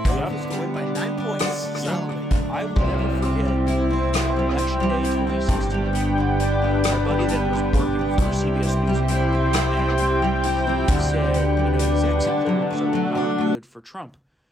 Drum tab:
CC |------|x-----|------|------|
HH |xxxxxx|-xxxxx|xxxxxx|xxxxxx|
SD |-r-r--|---r--|---r--|---r--|
BD |o----o|o-----|o----o|o-----|

CC |------|
HH |xxx---|
SD |------|
BD |o-----|